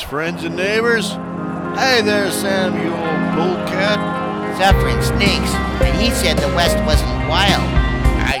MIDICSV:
0, 0, Header, 1, 6, 480
1, 0, Start_track
1, 0, Key_signature, -4, "minor"
1, 0, Tempo, 555556
1, 229, Time_signature, 4, 2, 24, 8
1, 7184, End_track
2, 0, Start_track
2, 0, Title_t, "Felt piano"
2, 0, Program_c, 0, 0
2, 4058, Note_on_c, 0, 70, 76
2, 5016, Note_on_c, 0, 72, 94
2, 5052, Note_off_c, 0, 70, 0
2, 5469, Note_off_c, 0, 72, 0
2, 5509, Note_on_c, 0, 73, 88
2, 5748, Note_on_c, 0, 75, 100
2, 5756, Note_off_c, 0, 73, 0
2, 6674, Note_off_c, 0, 75, 0
2, 7184, End_track
3, 0, Start_track
3, 0, Title_t, "Clean electric guitar"
3, 0, Program_c, 1, 27
3, 226, Note_on_c, 1, 41, 68
3, 464, Note_on_c, 1, 56, 44
3, 707, Note_on_c, 1, 65, 52
3, 944, Note_on_c, 1, 60, 49
3, 1187, Note_on_c, 1, 51, 59
3, 1418, Note_off_c, 1, 65, 0
3, 1428, Note_on_c, 1, 65, 57
3, 1669, Note_off_c, 1, 60, 0
3, 1673, Note_on_c, 1, 60, 48
3, 1898, Note_off_c, 1, 56, 0
3, 1908, Note_on_c, 1, 56, 51
3, 2137, Note_off_c, 1, 41, 0
3, 2148, Note_on_c, 1, 41, 68
3, 2383, Note_off_c, 1, 56, 0
3, 2393, Note_on_c, 1, 56, 48
3, 2620, Note_off_c, 1, 65, 0
3, 2630, Note_on_c, 1, 65, 54
3, 2863, Note_off_c, 1, 60, 0
3, 2866, Note_on_c, 1, 60, 53
3, 3104, Note_off_c, 1, 51, 0
3, 3107, Note_on_c, 1, 51, 55
3, 3333, Note_off_c, 1, 65, 0
3, 3343, Note_on_c, 1, 65, 62
3, 3585, Note_off_c, 1, 60, 0
3, 3588, Note_on_c, 1, 60, 49
3, 3816, Note_off_c, 1, 56, 0
3, 3826, Note_on_c, 1, 56, 48
3, 4065, Note_on_c, 1, 48, 79
3, 4068, Note_off_c, 1, 41, 0
3, 4068, Note_off_c, 1, 65, 0
3, 4072, Note_on_c, 1, 67, 71
3, 4116, Note_off_c, 1, 56, 0
3, 4313, Note_on_c, 1, 58, 56
3, 4339, Note_off_c, 1, 60, 0
3, 4552, Note_on_c, 1, 60, 61
3, 4785, Note_off_c, 1, 67, 0
3, 4788, Note_on_c, 1, 67, 61
3, 5023, Note_off_c, 1, 60, 0
3, 5026, Note_on_c, 1, 60, 57
3, 5253, Note_off_c, 1, 58, 0
3, 5264, Note_on_c, 1, 58, 63
3, 5502, Note_off_c, 1, 60, 0
3, 5505, Note_on_c, 1, 60, 57
3, 5733, Note_off_c, 1, 58, 0
3, 5744, Note_on_c, 1, 58, 62
3, 5975, Note_off_c, 1, 48, 0
3, 5985, Note_on_c, 1, 48, 86
3, 5986, Note_off_c, 1, 67, 0
3, 5990, Note_on_c, 1, 67, 69
3, 6131, Note_off_c, 1, 51, 0
3, 6211, Note_off_c, 1, 58, 0
3, 6221, Note_on_c, 1, 58, 59
3, 6467, Note_off_c, 1, 60, 0
3, 6470, Note_on_c, 1, 60, 61
3, 6701, Note_off_c, 1, 67, 0
3, 6705, Note_on_c, 1, 67, 67
3, 6944, Note_off_c, 1, 60, 0
3, 6947, Note_on_c, 1, 60, 61
3, 7176, Note_off_c, 1, 58, 0
3, 7184, Note_off_c, 1, 48, 0
3, 7184, Note_off_c, 1, 60, 0
3, 7184, Note_off_c, 1, 67, 0
3, 7184, End_track
4, 0, Start_track
4, 0, Title_t, "String machine"
4, 0, Program_c, 2, 50
4, 225, Note_on_c, 2, 68, 75
4, 226, Note_on_c, 2, 53, 70
4, 228, Note_on_c, 2, 60, 66
4, 230, Note_on_c, 2, 56, 64
4, 232, Note_on_c, 2, 63, 58
4, 4032, Note_off_c, 2, 68, 0
4, 4033, Note_off_c, 2, 53, 0
4, 4034, Note_off_c, 2, 60, 0
4, 4035, Note_off_c, 2, 56, 0
4, 4036, Note_off_c, 2, 63, 0
4, 4064, Note_on_c, 2, 48, 73
4, 4064, Note_on_c, 2, 58, 72
4, 4065, Note_on_c, 2, 55, 67
4, 4066, Note_on_c, 2, 63, 70
4, 4067, Note_on_c, 2, 67, 78
4, 5969, Note_off_c, 2, 67, 0
4, 5989, Note_on_c, 2, 65, 91
4, 7184, Note_off_c, 2, 48, 0
4, 7184, Note_off_c, 2, 55, 0
4, 7184, Note_off_c, 2, 58, 0
4, 7184, Note_off_c, 2, 63, 0
4, 7184, Note_off_c, 2, 65, 0
4, 7184, End_track
5, 0, Start_track
5, 0, Title_t, "Analog synth bass"
5, 0, Program_c, 3, 38
5, 4070, Note_on_c, 3, 36, 114
5, 4411, Note_off_c, 3, 36, 0
5, 4431, Note_on_c, 3, 36, 91
5, 5000, Note_off_c, 3, 36, 0
5, 5032, Note_on_c, 3, 36, 100
5, 5716, Note_off_c, 3, 36, 0
5, 5753, Note_on_c, 3, 34, 92
5, 5979, Note_off_c, 3, 34, 0
5, 5990, Note_on_c, 3, 36, 102
5, 6332, Note_off_c, 3, 36, 0
5, 6349, Note_on_c, 3, 36, 98
5, 6919, Note_off_c, 3, 36, 0
5, 6953, Note_on_c, 3, 36, 109
5, 7184, Note_off_c, 3, 36, 0
5, 7184, End_track
6, 0, Start_track
6, 0, Title_t, "Drums"
6, 4067, Note_on_c, 9, 49, 95
6, 4069, Note_on_c, 9, 36, 119
6, 4153, Note_off_c, 9, 49, 0
6, 4155, Note_off_c, 9, 36, 0
6, 4542, Note_on_c, 9, 42, 73
6, 4547, Note_on_c, 9, 54, 66
6, 4548, Note_on_c, 9, 38, 120
6, 4628, Note_off_c, 9, 42, 0
6, 4633, Note_off_c, 9, 54, 0
6, 4634, Note_off_c, 9, 38, 0
6, 5030, Note_on_c, 9, 42, 65
6, 5032, Note_on_c, 9, 36, 91
6, 5116, Note_off_c, 9, 42, 0
6, 5119, Note_off_c, 9, 36, 0
6, 5504, Note_on_c, 9, 42, 77
6, 5507, Note_on_c, 9, 54, 59
6, 5510, Note_on_c, 9, 38, 110
6, 5591, Note_off_c, 9, 42, 0
6, 5593, Note_off_c, 9, 54, 0
6, 5596, Note_off_c, 9, 38, 0
6, 5988, Note_on_c, 9, 42, 67
6, 5989, Note_on_c, 9, 36, 114
6, 6075, Note_off_c, 9, 36, 0
6, 6075, Note_off_c, 9, 42, 0
6, 6461, Note_on_c, 9, 42, 70
6, 6466, Note_on_c, 9, 54, 62
6, 6467, Note_on_c, 9, 38, 105
6, 6548, Note_off_c, 9, 42, 0
6, 6552, Note_off_c, 9, 54, 0
6, 6554, Note_off_c, 9, 38, 0
6, 6709, Note_on_c, 9, 36, 99
6, 6795, Note_off_c, 9, 36, 0
6, 6952, Note_on_c, 9, 42, 61
6, 6953, Note_on_c, 9, 36, 96
6, 7038, Note_off_c, 9, 42, 0
6, 7039, Note_off_c, 9, 36, 0
6, 7184, End_track
0, 0, End_of_file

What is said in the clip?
friends and neighbors. Hey there, Sam, you old polecat. Suffering snakes, and he said the West wasn't wild. I